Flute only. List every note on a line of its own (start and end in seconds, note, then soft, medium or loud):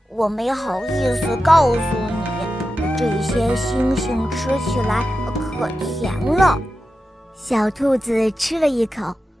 0.55 0.74 C#5 medium
0.73 1.27 D#5 medium
1.25 1.41 G#5 medium
1.42 1.61 A#5 medium
1.59 1.76 B5 medium
1.76 2.08 A5 medium
2.12 2.75 A#5 medium
2.80 3.27 G5 loud
3.32 3.38 C#5 medium
3.48 4.02 D#5 medium
4.01 4.17 G#5 medium
4.17 6.01 B5 medium
6.39 6.55 G#5 medium